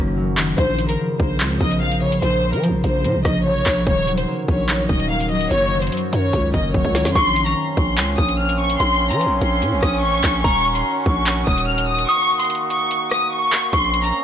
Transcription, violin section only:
0.58 C5
0.89 A#4
1.19 C5
1.61 D#5
1.81 F5
2.03 C#5
2.22 C5
2.53 A#4
2.83 C5
3.25 D#5
3.45 C#5
3.87 C#5
4.17 C5
4.48 C#5
4.89 D#5
5.10 F5
5.31 D#5
5.51 C#5
5.82 C5
6.13 C#5
6.55 D#5
6.75 C#5
7.15 C6
7.46 A#5
7.77 C6
8.18 D#6
8.39 F6
8.60 C#6
8.80 C6
9.10 A#5
9.41 C6
9.82 D#6
10.02 C#6
10.44 C#6
10.75 C6
11.06 C#6
11.47 D#6
11.68 F6
11.88 D#6
12.09 C#6
12.40 C6
12.71 C#6
13.12 D#6
13.32 C#6
13.73 C6
14.04 A#5

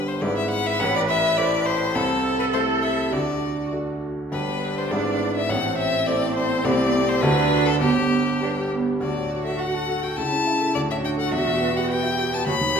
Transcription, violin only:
0.08 C5
0.22 D5
0.38 E5
0.51 F#5
0.67 E5
0.80 F#5
0.96 D5
1.09 E5
1.37 D5
1.66 C5
1.95 A4
2.39 B4
2.53 C5
2.82 E5
3.13 D5
4.32 B4
4.78 C5
4.91 D5
5.36 E5
5.50 F#5
5.78 E5
6.06 D5
6.36 C5
6.65 D5
7.09 C5
7.21 B4
7.66 A4
7.80 G4
9.01 D5
9.45 E5
9.59 F#5
10.03 G5
10.16 A5
10.75 D5
10.91 E5
11.04 G5
11.20 F#5
11.34 E5
11.77 F#5
11.90 G5
12.34 A5
12.47 B5

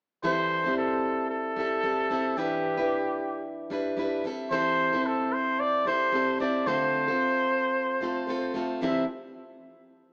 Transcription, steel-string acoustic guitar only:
0.23 C3 E3 G3 C4 E4 A4
0.64 G3 C4 E4 A4
1.56 G3 C4 E4 A4
1.83 G3 C4 E4 A4
2.10 G3 C4 E4 A4
2.37 E3 G3 D4 E4 B4
2.77 D4 E4 B4
3.70 G3 D4 E4 B4
3.97 G3 D4 E4 B4
4.24 G3 C4 E4 A4
4.51 E3 G3 C4 E4 A4
4.93 C4 E4 A4
5.85 G3 C4 E4 A4
6.12 G3 C4 E4 A4
6.39 G3 C4 E4 A4
6.66 D3 A3 C4 F4 A4
7.08 C4 F4 A4
8.01 A3 C4 F4 A4
8.27 A3 C4 F4 A4
8.54 A3 C4 F4 A4
8.81 C3 E3 G3 C4 E4 A4

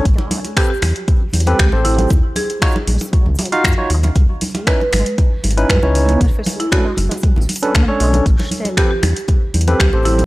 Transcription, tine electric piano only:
0.57 C4 G4 A4 B4
1.47 C4 G4 A4 B4
1.73 C4 G4 A4 C5
2.62 D#4 F4 F#4 C#5
3.52 D#4 F4 F#4 F5
3.78 D#4 F4 F#4 C#5
4.67 C#4 D#4 E4 B4
5.57 C#4 D#4 E4 B4
5.83 C#4 D#4 E4 C#5
6.72 C#4 D4 A4 B4
7.62 C#4 D4 A4 B4
7.88 C#4 D4 A4 C#5
8.77 C4 G4 A4 B4
9.68 C4 G4 A4 B4
9.93 C4 G4 A4 C5

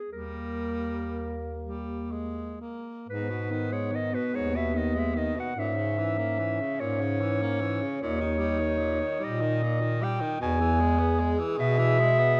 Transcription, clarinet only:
Already playing: G#4
0.12 A#4
3.10 B4
3.73 C#5
3.95 D#5
4.14 B4
4.36 C#5
4.56 E5
4.77 D#5
4.99 E5
5.18 D#5
5.40 F#5
5.59 E5
6.80 C#5
8.03 C#5
9.24 D#5
10.03 G5
10.42 G#5
11.60 E5

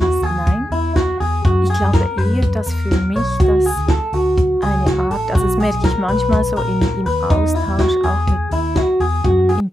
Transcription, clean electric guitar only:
0.00 F#4
0.23 G#4
0.72 E4
0.96 F#4
1.20 G#4
1.45 F#4
1.70 G#4
1.94 A#4
2.18 B4
2.66 A#4
3.16 C#5
3.40 F#4
3.66 G#4
3.90 A4
4.14 F#4
4.63 G#4
4.86 F#4
5.11 A4
5.35 F#4
5.61 G#4
5.85 A#4
6.08 B4
6.57 A#4
7.06 B4
7.30 D#4
7.55 E4
7.79 F#4
8.04 G#4
8.53 E4
8.77 F#4
9.01 G#4
9.25 F#4
9.49 G#4

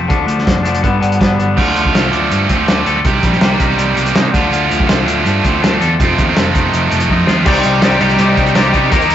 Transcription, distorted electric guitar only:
1.56 D3 A3 D4 F4
3.04 C3 D#3 G3 C4 G4
4.34 D3 A3 D4 F4
6.00 F2 C3 F3 A3 C4 F4
7.46 C3 D#3 G3 D#4 G4
7.83 C3 D#3 G3 D#4 G4
8.00 C3 D#3 G3 D#4 G4
8.20 C3 D#3 G3 D#4 G4
8.57 C3 D#3 G3 D#4 G4
8.73 C3 D#3 G3 D#4 G4
8.92 D#3 A#3 D#4 G4

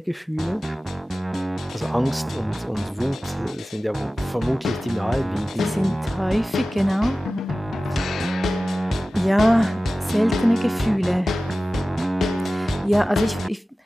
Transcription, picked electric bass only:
0.38 F#1
0.63 D#2
0.86 F#1
1.10 F#2
1.33 F#2
1.57 F#1
1.81 D#2
2.28 F#1
2.52 A#1
2.75 F#1
2.99 F#1
3.23 F#1
3.94 C#2
4.18 F#1
4.41 D#2
4.65 F#1
4.89 F#2
5.12 F#2
5.36 F#1
5.59 D#2
6.07 F#1
6.31 A#1
6.54 F#1
6.77 F#1
7.02 F#1
7.49 G#1
7.73 F#1
7.97 F#1
8.20 F#2
8.91 F#1
9.14 F#1
9.39 F#1
9.61 F#2
9.86 F#1
10.09 F#2
10.79 F#1
11.03 F#1
11.27 F#1
11.49 F#2
11.74 F#1
11.97 F#2
12.68 F#1
12.92 F#1
13.16 F#1
13.39 F#2

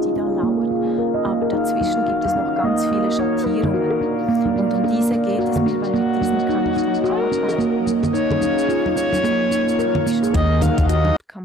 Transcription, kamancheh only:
1.55 F5
2.64 D#5
3.19 C#5
3.46 A#4
5.93 F#4
7.04 A#4
8.14 C#5
8.96 C#5
10.35 D#5
10.62 F5
10.90 D#5

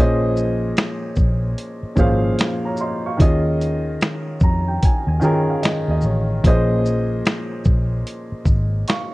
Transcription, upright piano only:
Already playing: A#2 F3 C#4
0.00 G#4 C5 D#5
1.95 A#2 F3 C#4 G#4 C5
2.00 F5
2.65 C#5 A#5
2.81 D#5 C6
3.06 F5 C#6
3.17 D#3 C#4 F4 G#4
3.21 D#5
4.44 A#5
4.68 G5
4.85 G#5
5.08 G#5
5.20 D#3 C#4 F4 G#4 G5
5.24 A#4
5.50 F5
5.63 D#5
5.91 D#5
6.04 C#5
6.44 A#2 F3 C#4 G#4 C5
6.48 D#5
8.88 F5 C#6

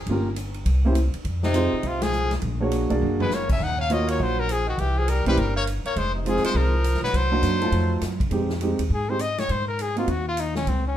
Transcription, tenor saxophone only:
1.44 C3
1.85 C3
2.04 F3
3.22 G#3
3.33 A#3
3.50 C#4
3.62 D#4
3.78 C#4
3.92 A#3
4.07 A#3
4.21 F#3
4.38 F#3
4.49 F3
4.66 D#3
4.79 E3
4.98 F3
5.09 G3
5.28 G3
5.40 G3
5.56 A#3
5.86 A#3
5.97 G#3
6.15 C3
6.29 F3
6.44 G#3
6.56 F3
7.04 F#3
7.16 F#3

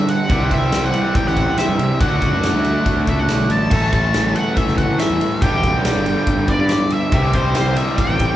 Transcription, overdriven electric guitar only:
Already playing: G2 D3 G3 B3 D4 G4
0.29 C3 E3 G3 C4 G4
2.00 D3 A3 D4 F#4
3.71 A2 E3 A3 C#4 A4
5.41 G2 D3 G3 B3 D4 G4
7.11 C3 E3 G3 C4 G4

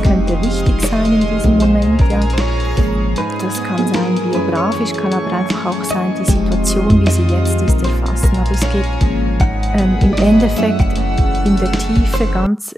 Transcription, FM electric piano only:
0.04 F3 G#3 C4 D#4 G4
1.43 F3 G#3 C4 D#4 G4
2.77 F3 G#3 A#3 C#4 G#4
3.77 F#3 A#3 B3 D#4 G#4
4.33 F#3 A3 C#4 E4 G#4
6.27 F3 G#3 C4 D#4 G4
7.67 F3 G#3 C4 D#4 A#4
9.00 F3 G#3 A#3 C#4 G#4
10.01 F#3 A#3 B3 D#4 G#4
10.56 F#3 A3 C#4 E4 G#4

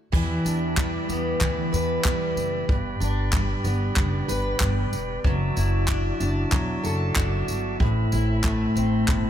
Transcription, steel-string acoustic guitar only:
0.12 E3
0.45 D4
0.76 G3
1.09 B3
1.40 E3
1.72 B4
2.04 G3
2.69 G2
3.00 D4
3.33 G3
3.64 B3
4.28 B4
4.60 G3
5.24 F#3
5.56 E4
5.88 D4
6.20 D4
6.51 F#3
6.84 A4
7.17 D4
7.80 A2
8.12 E4
8.44 A3
8.75 C4
9.08 A2

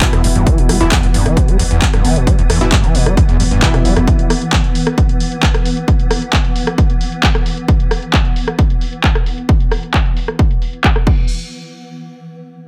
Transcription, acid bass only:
0.01 E2
0.13 E2
0.24 G2
0.35 G2
0.47 E3
0.58 B2
0.69 G3
0.81 E2
0.92 E2
1.03 G2
1.14 G2
1.26 E3
1.37 B2
1.48 G3
1.59 E2
1.71 E2
1.82 G2
1.93 G2
2.05 E3
2.16 B2
2.27 G3
2.39 E2
2.50 E2
2.61 G2
2.72 G2
2.84 E3
2.95 B2
3.06 G3
3.17 E2
3.29 E2
3.40 G2
3.51 G2
3.62 E3
3.74 B2
3.85 G3
3.96 E2

